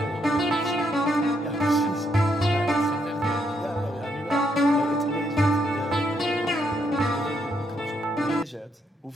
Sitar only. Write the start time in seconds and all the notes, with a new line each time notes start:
Already playing: A#3 A4
0.24 D4
0.39 F4
0.51 E4
0.65 F4
0.79 E4
0.93 C#4
1.06 D4
1.22 A#3
1.53 E4
1.60 D4
2.14 E4
2.41 F4
2.68 D4
3.24 A#3
4.03 A4
4.31 C#4
4.56 C#4
4.67 D4
5.10 A4
5.37 D4
5.64 A4
5.92 E4
6.19 F4
6.47 D4
6.92 C#4
7.00 A#3
7.25 A4
7.77 A4
8.17 D4
8.29 E4